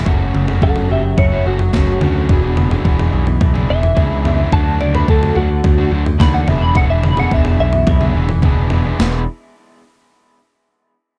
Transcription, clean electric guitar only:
X:1
M:4/4
L:1/16
Q:1/4=107
K:Emix
V:1 name="Clean electric guitar"
z4 [Af]2 [=Ge]2 [Ec]2 F6- | F6 z4 e6 | a2 d B A2 F4 z2 b f e b | f e b f e2 e4 z6 |
z16 |]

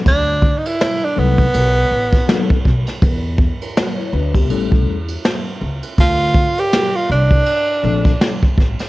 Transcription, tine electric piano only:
X:1
M:4/4
L:1/16
Q:"Swing 16ths" 1/4=81
K:Aphr
V:1 name="Tine electric piano"
z16 | z4 z [E^c] [D=B] [=B,G]2 z6 z | z16 |]
V:2 name="Tine electric piano"
z6 [^F,A,=B,_EA]2 z4 [F,A,B,^DA]2 z2 | z8 [G,A,^CEA]2 z6 | z8 z2 [F,A,CDA]2 z4 |]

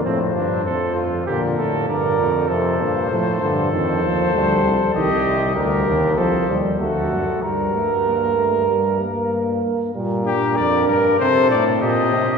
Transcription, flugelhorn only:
X:1
M:4/4
L:1/8
Q:1/4=97
K:Fdor
V:1 name="Flugelhorn"
C D =A F G A B2 | =A2 A6 | [K:Gm] G2 G2 A z ^F2 | B6- B z |
B4 A2 G2 |]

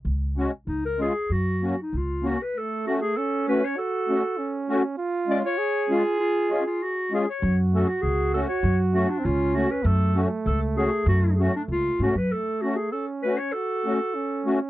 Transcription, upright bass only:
X:1
M:2/4
L:1/16
Q:1/4=98
K:F#
V:1 name="Upright bass" clef=bass
C,,4 C,,4 | F,,4 C,,4 | [K:F#m] z8 | z8 |
z8 | z8 | F,,4 C,,4 | F,,4 C,,4 |
F,,4 C,,4 | F,,4 C,,2 G,, F,, | z8 | z8 |]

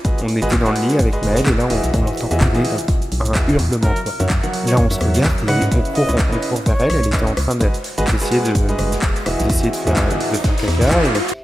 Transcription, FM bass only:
X:1
M:4/4
L:1/16
Q:"Swing 16ths" 1/4=127
K:Elyd
V:1 name="FM bass" clef=bass
G,,, z2 G,,, G,,, z3 G,,, z F,,, z F,,, z E,,, B,,, | E,, z2 E,, E,, z4 z B,,,2 E,, z E,, z | F,, z2 F,, F,, z3 F,, z E,, z E,, z C, G,, | C,, z2 C,, C,, z4 z B,,,2 C,, z C,, z |
G,,, z2 G,,, G,,, z3 G,,, z F,,, z F,,, z E,,, B,,, | E,, z2 E,, E,, z4 z E,,3 z3 |]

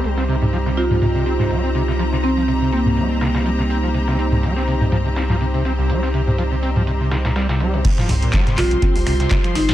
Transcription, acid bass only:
X:1
M:4/4
L:1/16
Q:"Swing 16ths" 1/4=123
K:Cm
V:1 name="Acid bass" clef=bass
G, C C, C, F, C, C F, C, C, C C,, G, C C, C, | F, C, C F, C, C, C C,, G, C C, C, F, C, C F, | C, C, C C,, G, C C, C, F, C, C F, C, C, C C,, | G, C C, C, F, C, C F, C, C, C, B,, G, C, G, B,, |
C, F, C, B,, G, C, C, C,, C C, C, C, C, F, C, B,, |]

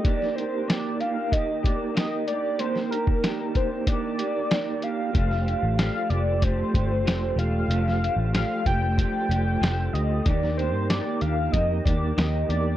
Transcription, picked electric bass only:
X:1
M:4/4
L:1/16
Q:1/4=94
K:Eblyd
V:1 name="Picked electric bass" clef=bass
z16 | z16 | F,,,3 A,,,2 z F,,,4 G,,,2 F,,,2 =E,,,2 | F,,,3 A,,,2 z F,,,3 z F,,,2 F,,,2 D,,2 |
E,,3 G,,2 z E,,2 F,,2 E,,2 E,,2 =E,,2 |]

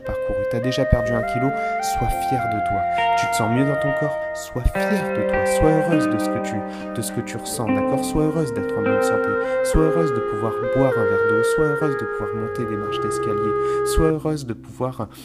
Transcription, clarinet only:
X:1
M:4/4
L:1/16
Q:1/4=51
K:Ab
V:1 name="Clarinet"
c2 e2 f2 g2 f4 e3 z | c6 z6 B4 | c A3 c B3 A8 |]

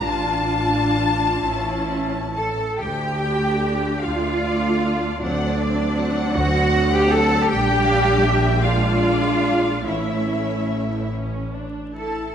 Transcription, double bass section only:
X:1
M:6/8
L:1/16
Q:3/8=49
K:Dm
V:1 name="Double bass section" clef=bass
A,,,6 A,,,4- A,,, z | D,,6 D,,6 | D,,6 D,,6 | B,,,12 |
A,,,8- A,,,3 z |]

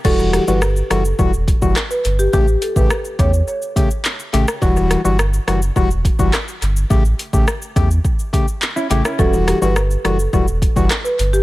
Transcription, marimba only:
X:1
M:4/4
L:1/16
Q:1/4=105
K:Edor
V:1 name="Marimba"
A z G B z2 A z6 B z G | G z A B z2 c z8 z | z16 | z16 |
A z G B z2 A z6 B z G |]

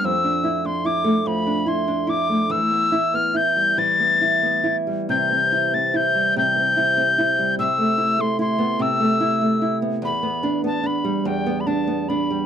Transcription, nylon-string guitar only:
X:1
M:6/8
L:1/16
Q:3/8=49
K:Ephr
V:1 name="Nylon-string guitar"
F,, D E D E A, F,, D E D E A, | E, B, E B, E G, E, B, E B, E G, | C, C E C E G, C, C E C E G, | C, A, E A, E B, C, A, E A, E B, |
E,, B, D B, D G, E,, B, D B, D G, |]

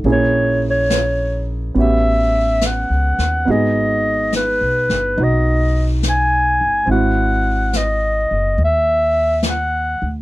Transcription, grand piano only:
X:1
M:4/4
L:1/8
Q:"Swing" 1/4=70
K:G#phr
V:1 name="Grand piano"
[^A,CEG]4 [B,CF=G]4 | [B,DFG]4 [DF]4 | [^B,EF]8 |]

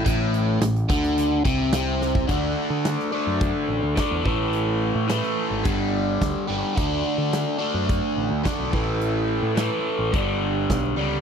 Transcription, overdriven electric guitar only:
X:1
M:4/4
L:1/8
Q:1/4=107
K:Dlyd
V:1 name="Overdriven electric guitar" clef=bass
A,,2 A,, D,2 =C, C,2 | [D,A,D]3 [D,A,D]3 [D,A,D] [A,,E,A,]- | [A,,E,A,]2 [A,,E,A,]2 [=G,,D,=G,]3 [G,,D,G,] | [D,A,D]3 [D,A,D]3 [D,A,D] [A,,E,A,]- |
[A,,E,A,]2 [A,,E,A,]2 [=G,,D,=G,]3 [G,,D,G,] |]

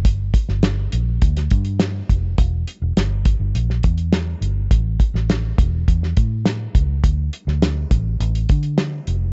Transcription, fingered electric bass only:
X:1
M:4/4
L:1/16
Q:1/4=103
K:Dm
V:1 name="Fingered electric bass" clef=bass
G,,,2 z G,,,3 B,,,2 D,,2 G,,4 F,,,2 | E,,,2 z E,,, G,,,3 G,,, B,,,2 E,,4 G,,,2 | A,,,2 z A,,,3 E,,,2 E,,2 A,,4 ^C,,2 | D,,2 z D,,3 A,,,2 A,,,2 D,4 F,,,2 |]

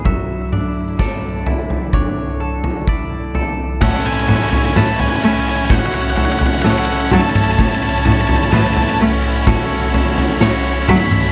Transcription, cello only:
X:1
M:4/4
L:1/8
Q:1/4=64
K:A
V:1 name="Cello" clef=bass
F,,8 | A,, A,, A,, A, A,,2 A,, F, | A,, A,, A,, A, A,,2 A,, F, |]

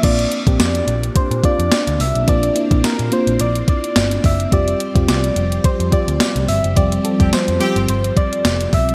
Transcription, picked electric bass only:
X:1
M:4/4
L:1/16
Q:"Swing 16ths" 1/4=107
K:Bblyd
V:1 name="Picked electric bass" clef=bass
B,,,2 z B,,, F,,2 B,,,2 z B,, z F,, z D,, C,, =B,,, | B,,,2 z B,,, z B,, z B,,, B,,,2 z2 G,,,2 _G,,,2 | F,,,2 z F,,, C,,2 F,,,2 z F,, z D,, z C,, G,,, _G,,, | F,,,2 z F,,, z F,, z G,,, G,,,2 z2 F,,,2 =B,,,2 |]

